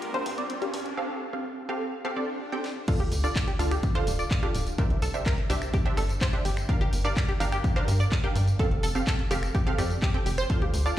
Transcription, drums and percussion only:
0.02 closed hi-hat medium
0.14 closed hi-hat soft
0.26 open hi-hat loud
0.38 closed hi-hat soft
0.50 closed hi-hat medium
0.62 closed hi-hat soft
0.74 open hi-hat loud
0.86 closed hi-hat soft
2.64 snare medium
2.88 kick loud
2.88 closed hi-hat medium
2.88 tambourine soft
2.88 crash loud
3.00 closed hi-hat soft
3.12 open hi-hat loud
3.12 tambourine medium
3.24 closed hi-hat soft
3.24 tambourine soft
3.36 kick loud
3.36 clap loud
3.36 closed hi-hat medium
3.48 closed hi-hat soft
3.59 open hi-hat loud
3.59 tambourine medium
3.71 finger snap medium
3.71 closed hi-hat soft
3.71 tambourine soft
3.83 kick loud
3.83 closed hi-hat medium
3.83 tambourine soft
3.95 finger snap medium
3.95 closed hi-hat soft
4.07 open hi-hat loud
4.07 tambourine medium
4.19 closed hi-hat soft
4.19 tambourine soft
4.31 kick loud
4.31 clap loud
4.31 closed hi-hat medium
4.31 tambourine soft
4.43 closed hi-hat soft
4.55 open hi-hat loud
4.55 tambourine medium
4.67 closed hi-hat soft
4.67 tambourine soft
4.78 kick loud
4.78 closed hi-hat medium
4.78 tambourine soft
4.90 closed hi-hat soft
5.02 open hi-hat loud
5.02 tambourine medium
5.14 closed hi-hat soft
5.14 tambourine soft
5.26 kick loud
5.26 clap loud
5.26 closed hi-hat medium
5.26 tambourine soft
5.38 closed hi-hat soft
5.50 open hi-hat loud
5.50 tambourine medium
5.62 finger snap medium
5.62 closed hi-hat soft
5.62 tambourine soft
5.74 kick loud
5.74 closed hi-hat medium
5.74 tambourine soft
5.86 closed hi-hat soft
5.97 finger snap medium
5.97 open hi-hat loud
5.97 tambourine medium
6.09 closed hi-hat soft
6.09 tambourine soft
6.21 kick loud
6.21 clap loud
6.21 closed hi-hat medium
6.21 tambourine soft
6.33 closed hi-hat soft
6.45 open hi-hat loud
6.45 tambourine medium
6.57 finger snap medium
6.57 closed hi-hat soft
6.57 tambourine soft
6.69 kick loud
6.69 closed hi-hat medium
6.69 tambourine soft
6.81 closed hi-hat soft
6.93 open hi-hat loud
6.93 tambourine medium
7.05 closed hi-hat soft
7.05 tambourine soft
7.17 kick loud
7.17 clap loud
7.17 closed hi-hat medium
7.17 tambourine soft
7.29 closed hi-hat soft
7.40 open hi-hat loud
7.40 tambourine medium
7.52 finger snap medium
7.52 closed hi-hat soft
7.52 tambourine soft
7.64 kick loud
7.64 closed hi-hat medium
7.64 tambourine soft
7.76 finger snap medium
7.76 closed hi-hat soft
7.88 open hi-hat loud
7.88 tambourine medium
8.00 closed hi-hat soft
8.00 tambourine soft
8.12 kick loud
8.12 clap loud
8.12 closed hi-hat medium
8.12 tambourine soft
8.24 closed hi-hat soft
8.36 open hi-hat loud
8.36 tambourine medium
8.48 closed hi-hat soft
8.48 tambourine soft
8.59 kick loud
8.59 closed hi-hat medium
8.59 tambourine soft
8.71 closed hi-hat soft
8.83 open hi-hat loud
8.83 tambourine medium
8.95 closed hi-hat soft
8.95 tambourine soft
9.07 kick loud
9.07 clap loud
9.07 closed hi-hat medium
9.19 closed hi-hat soft
9.31 open hi-hat loud
9.31 tambourine medium
9.43 finger snap medium
9.43 tambourine soft
9.55 kick loud
9.55 closed hi-hat medium
9.55 tambourine soft
9.67 closed hi-hat soft
9.78 finger snap medium
9.78 open hi-hat loud
9.78 tambourine medium
9.90 closed hi-hat soft
9.90 tambourine soft
10.02 kick loud
10.02 clap loud
10.02 closed hi-hat medium
10.14 closed hi-hat soft
10.26 open hi-hat loud
10.26 tambourine medium
10.38 finger snap medium
10.38 closed hi-hat soft
10.38 tambourine soft
10.50 kick loud
10.50 closed hi-hat medium
10.50 tambourine soft
10.62 closed hi-hat soft
10.74 open hi-hat loud
10.74 tambourine medium
10.86 closed hi-hat soft
10.86 tambourine soft

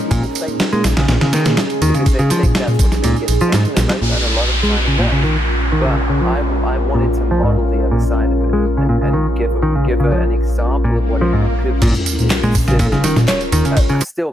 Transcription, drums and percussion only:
0.11 kick loud
0.11 ride medium
0.11 tambourine soft
0.23 tambourine soft
0.35 ride medium
0.35 tambourine medium
0.48 tambourine soft
0.60 snare loud
0.60 ride medium
0.60 tambourine soft
0.72 tambourine soft
0.84 snare loud
0.84 ride medium
0.84 tambourine medium
0.97 snare loud
0.97 ride medium
0.97 tambourine soft
1.08 snare loud
1.08 ride medium
1.08 tambourine soft
1.21 snare loud
1.21 ride medium
1.21 tambourine soft
1.33 snare loud
1.33 ride medium
1.33 tambourine medium
1.45 snare loud
1.45 ride medium
1.45 tambourine soft
1.57 snare loud
1.57 ride medium
1.57 tambourine soft
1.70 ride soft
1.70 tambourine soft
1.82 ride medium
1.82 tambourine medium
1.94 ride soft
1.94 tambourine soft
2.06 kick loud
2.06 ride medium
2.06 tambourine soft
2.19 tambourine soft
2.30 snare soft
2.30 ride medium
2.30 tambourine medium
2.43 kick medium
2.43 tambourine soft
2.55 snare loud
2.55 ride medium
2.55 tambourine soft
2.68 tambourine soft
2.79 kick medium
2.79 ride medium
2.79 tambourine medium
2.92 snare soft
2.92 tambourine soft
3.04 ride medium
3.04 tambourine soft
3.16 tambourine soft
3.28 ride medium
3.28 tambourine medium
3.41 tambourine soft
3.52 snare loud
3.52 ride medium
3.52 tambourine soft
3.65 tambourine soft
3.77 snare loud
3.77 ride medium
3.77 tambourine medium
3.89 snare loud
3.89 ride medium
3.89 tambourine soft
6.70 tambourine medium
6.94 tambourine soft
7.18 tambourine medium
7.31 tambourine soft
7.43 tambourine soft
7.55 tambourine soft
7.67 tambourine medium
7.80 tambourine soft
7.91 tambourine soft
8.04 tambourine soft
8.16 tambourine medium
8.29 tambourine soft
8.40 tambourine soft
8.53 tambourine soft
8.64 tambourine medium
8.77 tambourine soft
8.89 tambourine soft
9.02 tambourine soft
9.13 tambourine medium
9.26 tambourine soft
9.38 tambourine soft
9.50 tambourine soft
9.62 tambourine medium
9.74 tambourine soft
9.86 tambourine soft
9.99 tambourine soft
10.11 tambourine medium
10.24 tambourine soft
10.35 tambourine soft
10.48 tambourine soft
10.60 tambourine medium
10.72 tambourine soft
10.84 tambourine soft
10.97 tambourine soft
11.08 tambourine medium
11.21 tambourine soft
11.33 tambourine soft
11.45 tambourine soft
11.57 tambourine medium
11.70 tambourine soft
11.82 kick loud
11.82 crash medium
11.82 ride medium
11.82 tambourine soft
11.95 tambourine soft
12.06 ride medium
12.06 tambourine medium
12.19 tambourine soft
12.30 snare loud
12.30 clap loud
12.30 ride medium
12.30 tambourine soft
12.43 tambourine soft
12.55 kick medium
12.55 ride medium
12.55 tambourine medium
12.68 snare soft
12.68 tambourine soft
12.79 kick loud
12.79 ride medium
12.79 tambourine soft
12.92 snare soft
12.92 tambourine soft
13.04 snare medium
13.04 ride medium
13.04 tambourine medium
13.16 snare medium
13.16 tambourine soft
13.28 snare loud
13.28 clap loud
13.28 ride medium
13.28 tambourine soft
13.41 ride soft
13.41 tambourine soft
13.52 ride medium
13.52 tambourine medium
13.65 ride soft
13.65 tambourine soft
13.77 kick loud
13.77 ride medium
13.77 tambourine soft
13.89 tambourine soft
14.01 snare soft
14.01 ride medium
14.01 tambourine medium

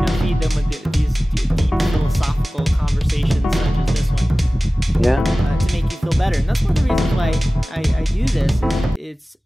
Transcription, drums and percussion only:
0.07 snare loud
0.07 closed hi-hat medium
0.21 low conga medium
0.29 high conga medium
0.42 closed hi-hat medium
0.51 closed hi-hat medium
0.72 closed hi-hat medium
0.85 high conga medium
0.94 kick loud
0.94 closed hi-hat medium
1.15 closed hi-hat medium
1.37 closed hi-hat medium
1.50 high conga medium
1.58 kick loud
1.58 closed hi-hat medium
1.58 low conga medium
1.80 snare loud
1.80 closed hi-hat medium
1.94 low conga medium
2.01 high conga medium
2.15 kick medium
2.15 closed hi-hat soft
2.23 closed hi-hat medium
2.45 closed hi-hat medium
2.58 high conga loud
2.66 kick loud
2.66 closed hi-hat medium
2.88 closed hi-hat soft
3.01 kick medium
3.10 closed hi-hat medium
3.23 high conga medium
3.30 kick loud
3.30 closed hi-hat medium
3.30 low conga medium
3.53 snare loud
3.53 closed hi-hat medium
3.66 low conga medium
3.75 high conga medium
3.87 closed hi-hat soft
3.87 low conga medium
3.96 closed hi-hat medium
4.18 closed hi-hat medium
4.30 high conga medium
4.39 kick loud
4.39 closed hi-hat medium
4.61 closed hi-hat soft
4.82 closed hi-hat medium
4.95 high conga medium
5.03 kick loud
5.03 closed hi-hat soft
5.03 low conga medium
5.26 snare loud
5.26 closed hi-hat medium
5.39 low conga medium
5.46 high conga medium
5.60 kick medium
5.60 closed hi-hat soft
5.69 closed hi-hat medium
5.90 closed hi-hat soft
6.03 high conga medium
6.12 kick loud
6.12 closed hi-hat medium
6.34 closed hi-hat medium
6.55 closed hi-hat medium
6.69 high conga medium
6.76 kick loud
6.76 closed hi-hat medium
6.76 low conga medium
6.98 snare loud
6.98 closed hi-hat medium
7.11 low conga medium
7.20 high conga medium
7.33 closed hi-hat soft
7.41 closed hi-hat medium
7.63 closed hi-hat soft
7.76 high conga medium
7.84 kick loud
7.84 closed hi-hat medium
8.06 closed hi-hat soft
8.27 closed hi-hat medium
8.41 high conga medium
8.49 kick loud
8.49 closed hi-hat medium
8.49 low conga medium
8.70 snare loud
8.70 closed hi-hat medium
8.84 low conga loud
8.92 high conga medium

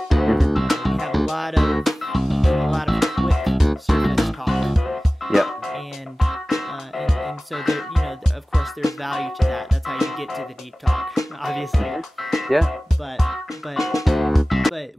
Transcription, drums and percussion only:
0.11 kick loud
0.11 closed hi-hat medium
0.40 kick loud
0.40 closed hi-hat medium
0.69 snare medium
0.69 clap medium
0.69 closed hi-hat loud
0.99 closed hi-hat medium
1.28 closed hi-hat loud
1.57 kick medium
1.57 closed hi-hat medium
1.86 snare loud
1.86 clap medium
1.86 closed hi-hat medium
2.15 open hi-hat medium
2.44 kick loud
2.44 closed hi-hat medium
2.73 closed hi-hat medium
3.01 snare loud
3.01 clap medium
3.01 closed hi-hat loud
3.31 kick medium
3.31 closed hi-hat medium
3.60 kick medium
3.60 closed hi-hat medium
3.89 kick medium
3.89 closed hi-hat medium
4.17 snare loud
4.17 clap medium
4.17 closed hi-hat loud
4.47 open hi-hat medium
4.76 kick loud
4.76 closed hi-hat medium
5.05 kick medium
5.05 closed hi-hat medium
5.34 snare medium
5.34 closed hi-hat medium
5.63 closed hi-hat medium
5.93 closed hi-hat medium
6.21 kick medium
6.21 closed hi-hat medium
6.50 snare medium
6.50 closed hi-hat medium
6.80 closed hi-hat medium
7.09 kick loud
7.09 closed hi-hat medium
7.38 closed hi-hat medium
7.67 snare medium
7.67 closed hi-hat medium
7.96 kick medium
7.96 closed hi-hat medium
8.26 kick medium
8.26 closed hi-hat medium
8.54 kick medium
8.54 closed hi-hat medium
8.83 snare loud
8.83 closed hi-hat medium
9.13 closed hi-hat medium
9.42 kick loud
9.42 closed hi-hat medium
9.71 kick medium
9.71 closed hi-hat medium
10.00 snare loud
10.00 closed hi-hat medium
10.30 closed hi-hat medium
10.59 closed hi-hat medium
10.87 kick medium
10.87 closed hi-hat medium
11.16 snare loud
11.16 closed hi-hat medium
11.45 closed hi-hat medium
11.74 kick loud
11.74 closed hi-hat medium
12.03 closed hi-hat medium
12.32 snare loud
12.32 closed hi-hat medium
12.61 kick medium
12.61 closed hi-hat medium
12.90 kick medium
12.90 closed hi-hat medium
13.19 kick medium
13.19 closed hi-hat medium
13.50 snare soft
13.79 snare medium
13.94 snare medium
14.07 kick loud
14.07 closed hi-hat medium
14.36 kick loud
14.36 closed hi-hat medium
14.64 snare loud
14.64 clap medium
14.64 closed hi-hat loud

